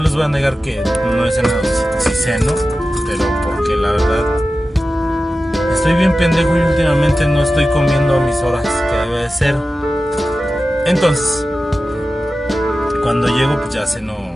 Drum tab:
HH |x-x-x-|x-x-x-|x-x-x-|x-x-x-|
SD |--o-o-|--o-o-|--o-o-|--o-o-|
BD |o-----|o-----|o-----|o-----|

HH |x-x-x-|x-x-x-|
SD |--o-o-|--o-o-|
BD |o-----|o-----|